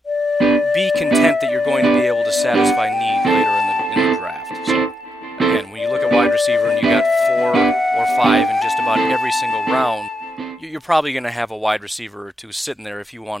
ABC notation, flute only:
X:1
M:4/4
L:1/8
Q:1/4=84
K:G
V:1 name="Flute"
d3 e d3 f | g a2 z4 z | d3 e2 f2 g | a6- a z |]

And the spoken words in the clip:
be content that you're going to be able to satisfy need later in the in the draft. So again, when you look at wide receiver and you got four or five in just about every single round, you're probably going to have a wide receiver or two sitting there if you want